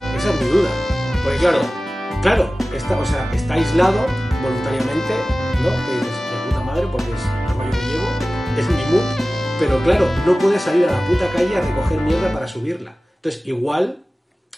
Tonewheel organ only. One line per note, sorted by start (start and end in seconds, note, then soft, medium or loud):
0.00 0.35 G3 medium
0.00 0.35 B3 medium
0.00 0.35 C4 medium
0.00 0.35 E4 medium
0.52 0.92 G3 medium
0.52 0.93 A3 medium
0.52 0.93 C4 medium
0.52 0.93 E4 medium
1.02 1.14 G3 medium
1.02 1.15 B3 medium
1.02 1.15 C4 medium
1.02 1.15 E4 medium
1.39 1.68 G3 medium
1.39 1.69 B3 medium
1.39 1.69 D4 medium
1.39 1.69 E4 medium
1.75 2.12 G3 medium
1.75 2.12 B3 medium
1.75 2.12 D4 medium
1.75 2.12 G4 medium
2.71 3.12 A3 medium
2.71 3.12 B3 medium
2.71 3.12 D4 medium
2.71 3.12 F4 medium
2.83 3.07 G5 medium
3.07 3.31 D5 medium
3.18 3.32 A3 medium
3.18 3.33 B3 medium
3.18 3.33 D4 medium
3.18 3.33 F4 medium
3.56 3.87 G3 medium
3.56 3.87 B3 medium
3.56 3.88 C4 medium
3.56 3.88 E4 medium
3.92 4.73 G3 medium
3.92 4.73 B3 medium
3.92 4.73 C4 medium
3.92 4.74 E4 medium
4.91 5.32 G3 medium
4.91 5.32 A3 medium
4.91 5.32 C4 medium
4.91 5.32 E4 medium
5.38 5.52 G3 medium
5.38 5.52 B3 medium
5.38 5.53 C4 medium
5.38 5.53 E4 medium
5.76 6.07 G3 medium
5.76 6.07 B3 medium
5.76 6.07 D4 medium
5.76 6.07 E4 medium
6.12 6.50 G3 medium
6.12 6.50 B3 medium
6.12 6.50 D4 medium
6.12 6.50 E4 medium
7.11 7.51 A3 medium
7.11 7.51 B3 medium
7.11 7.52 D4 medium
7.11 7.52 F4 loud
7.59 7.72 A3 medium
7.59 7.72 B3 medium
7.59 7.72 D4 medium
7.59 7.72 F4 medium
7.96 8.26 G3 medium
7.96 8.27 B3 medium
7.96 8.27 C4 medium
7.96 8.27 E4 medium
8.33 9.12 G3 medium
8.33 9.13 B3 medium
8.33 9.12 C4 medium
8.33 9.13 E4 medium
9.30 9.70 G3 medium
9.30 9.70 A3 medium
9.30 9.71 C4 medium
9.30 9.71 E4 medium
9.78 9.91 G3 medium
9.78 9.91 B3 medium
9.78 9.91 C4 medium
9.78 9.91 E4 medium
10.16 10.45 G3 medium
10.16 10.45 B3 medium
10.16 10.46 D4 medium
10.16 10.46 E4 medium
10.53 10.89 G3 medium
10.53 10.89 B3 medium
10.53 10.89 D4 medium
10.53 10.89 E4 medium
11.49 11.88 A3 medium
11.49 11.88 B3 medium
11.49 11.89 D4 medium
11.49 11.89 F4 medium
11.97 12.09 A3 medium
11.97 12.09 B3 medium
11.97 12.10 D4 medium
11.97 12.10 F4 loud
12.10 12.32 G3 medium
12.10 12.33 B3 medium
12.10 12.32 C4 medium
12.10 12.32 E4 medium